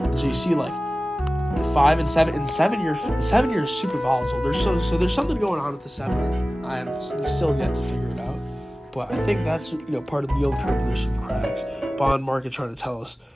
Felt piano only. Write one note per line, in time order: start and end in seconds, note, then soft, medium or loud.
0.00 1.49 F#3 medium
0.00 1.51 B3 medium
0.00 1.52 E4 medium
0.07 1.54 G#4 medium
1.50 3.02 F#3 medium
1.50 3.02 B3 medium
1.56 3.04 E4 medium
1.56 3.06 G#4 medium
3.03 4.54 B3 medium
3.03 4.55 C4 medium
3.08 4.57 E4 medium
3.08 4.58 A4 medium
4.54 6.05 F#3 medium
4.54 6.07 B3 medium
4.60 6.08 E4 medium
4.60 6.10 A4 medium
6.06 7.58 F#3 medium
6.06 7.59 B3 medium
6.12 6.20 D#4 medium
6.12 6.87 G#4 medium
6.19 7.64 E4 medium
6.86 7.09 F#4 soft
6.86 7.09 D#5 medium
7.10 7.24 G#4 medium
7.10 7.24 E5 medium
7.24 7.47 A4 medium
7.24 7.47 F#5 medium
7.48 7.67 G#4 soft
7.48 7.84 E5 medium
7.60 9.10 F#3 medium
7.60 9.08 B3 medium
7.66 9.13 E4 medium
7.66 9.15 G#4 medium
9.10 10.61 B3 medium
9.10 10.62 C4 medium
9.15 10.64 E4 medium
9.15 10.65 A4 medium
10.29 10.51 B5 medium
10.52 10.66 G#5 medium
10.63 12.12 F#3 medium
10.63 12.12 B3 medium
10.67 11.42 E4 medium
10.67 11.25 F#5 medium
10.72 11.44 A4 medium
11.29 11.42 E5 medium
11.43 11.79 D#4 medium
11.43 11.79 B4 medium
11.43 11.81 C#5 medium
11.82 12.04 E4 medium
11.82 12.04 C#5 medium
12.06 12.12 C#4 medium
12.06 12.12 A4 medium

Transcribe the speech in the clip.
And so you see like the five and seven and seven year seven year is super volatile. There's so so there's something going on with the seven year. I have still yet to figure it out. But I think that's you know part of the yield curve. There's some cracks. Bond market trying to tell us